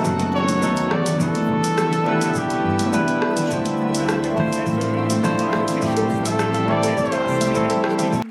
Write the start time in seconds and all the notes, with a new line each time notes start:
Already playing: D#3 F#3 A3 B3 D#4 F#4 A4, downlifter
0.05 F#1, kick, shaker
0.19 closed hi-hat, shaker
0.35 C#5
0.48 closed hi-hat, high conga, shaker
0.61 D#2 F#3 A3 B3 D#4 A4, shaker
0.77 closed hi-hat, shaker
0.91 E2 D3 E3 G3 D5 E5, cross-stick
1.06 closed hi-hat, low conga, shaker
1.17 E2 G3 B3 D4 A4, kick, shaker
1.21 E4 B4
1.35 closed hi-hat, high conga, shaker
1.49 kick
1.64 closed hi-hat, shaker
1.78 cross-stick, shaker
1.93 closed hi-hat, shaker
2.04 G3 B3 D4, high conga, low conga
2.08 E4 B4
2.21 closed hi-hat, shaker
2.35 G4, kick, shaker
2.50 closed hi-hat, shaker
2.64 G2
2.79 closed hi-hat, high conga, shaker
2.92 E2 G3 B3 D4 E4 B4, shaker
3.08 closed hi-hat, shaker
3.22 cross-stick
3.37 closed hi-hat, low conga, shaker
3.48 D2 F3 A3 C4 D4 E4 F4, kick, shaker
3.53 C5
3.65 closed hi-hat, high conga, shaker
3.95 closed hi-hat, shaker
4.09 cross-stick, shaker
4.24 closed hi-hat, shaker
4.35 A3 D4 E4 F4, kick, high conga, low conga
4.40 C5
4.53 closed hi-hat, shaker
4.66 A1, kick, shaker
4.81 closed hi-hat, shaker
5.10 closed hi-hat, high conga, shaker
5.23 A1 A3 D4 E4 F4 C5, shaker
5.39 closed hi-hat, shaker
5.53 A1, cross-stick
5.67 closed hi-hat, low conga, shaker
5.79 A1 E3 G3 A3 C4 G4, kick, shaker
5.83 E4 G4 A4
5.97 A4, closed hi-hat, high conga, shaker
6.11 kick
6.25 A4 E5, closed hi-hat, shaker
6.39 cross-stick, shaker
6.54 E5, closed hi-hat, shaker
6.65 G3 A3 C4 E4, high conga, low conga
6.70 A4 D5
6.83 A4, closed hi-hat, shaker
6.97 C5, kick, shaker
7.12 E5, closed hi-hat, shaker
7.26 C2
7.41 E5, closed hi-hat, high conga, shaker
7.54 A1 G3 A3 C4 E4 A4, shaker
7.70 A4, closed hi-hat, shaker
7.84 cross-stick
7.98 E5, closed hi-hat, low conga, shaker
8.10 B1 D#3 F#3 A3 B3 F#4, kick, shaker
8.14 D#4 A4